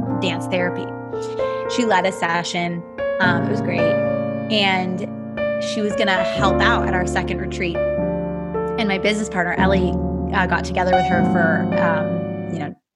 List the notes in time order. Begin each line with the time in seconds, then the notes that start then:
0.00 A#2 A#3
0.06 C4 D4
0.59 A#4
1.13 A4
1.39 C5
1.65 A#4
2.98 C#5
3.22 A2 C#3 G3 A#3
3.52 A#4
3.78 D5
4.05 C#5
5.37 D5
5.90 C#5
6.17 E5
6.35 D2 D3
6.42 C4 F4 D5
7.75 D5
7.98 F3 D4 G4
8.54 A4
9.57 D#2 C#3 F3 F#3
10.93 F#5
11.11 G#2 D#3
11.16 F#3 A#3
11.20 F3 C4
11.72 D5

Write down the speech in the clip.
dance therapy. She led a session. Um, it was great. And she was going to help out at our second retreat. And my business partner, Ellie, uh, got together with her for, um, you know,